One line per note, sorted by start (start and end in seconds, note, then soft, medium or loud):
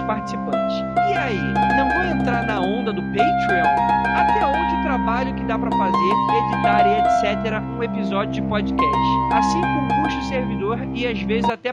0.00 0.26 C2 medium
0.00 1.59 C5 medium
0.00 0.59 F5 medium
0.00 0.79 G5 medium
0.28 3.72 C2 medium
0.53 1.02 E5 medium
0.96 3.18 F5 medium
1.16 1.61 G5 medium
1.55 1.68 G#5 medium
1.62 1.76 G5 medium
1.70 1.96 G#5 medium
1.90 1.95 G5 medium
1.95 2.03 G5 soft
2.03 2.11 G5 soft
2.11 2.19 G5 soft
2.20 2.27 G5 soft
2.27 2.33 G5 soft
2.34 2.42 G5 medium
2.42 2.48 G5 soft
2.49 2.56 G5 medium
2.57 2.63 G5 soft
2.63 3.49 G5 medium
3.19 5.41 F5 medium
3.49 3.70 G5 medium
3.64 3.88 G#5 medium
3.73 7.20 C2 medium
3.73 4.28 A#5 medium
3.89 4.10 G#5 medium
4.04 4.24 G5 medium
4.18 4.41 G#5 medium
4.28 5.71 A#5 medium
4.41 4.60 G#5 medium
4.54 6.35 G5 medium
5.72 6.11 A#5 medium
5.94 7.68 C6 medium
6.11 7.98 A#5 medium
6.29 6.58 G#5 medium
6.53 6.72 G5 medium
6.64 6.78 F5 medium
6.72 8.79 G5 medium
6.79 6.98 F5 medium
6.98 7.11 F5 soft
7.05 9.35 E5 medium
7.21 10.66 C2 medium
8.79 10.53 C6 medium
8.93 10.80 A#5 medium
9.31 9.69 G#5 medium
9.63 9.96 G5 medium
9.90 10.10 G#5 medium
10.04 11.50 G5 medium
10.67 11.50 C2 medium
11.44 11.50 A#5 medium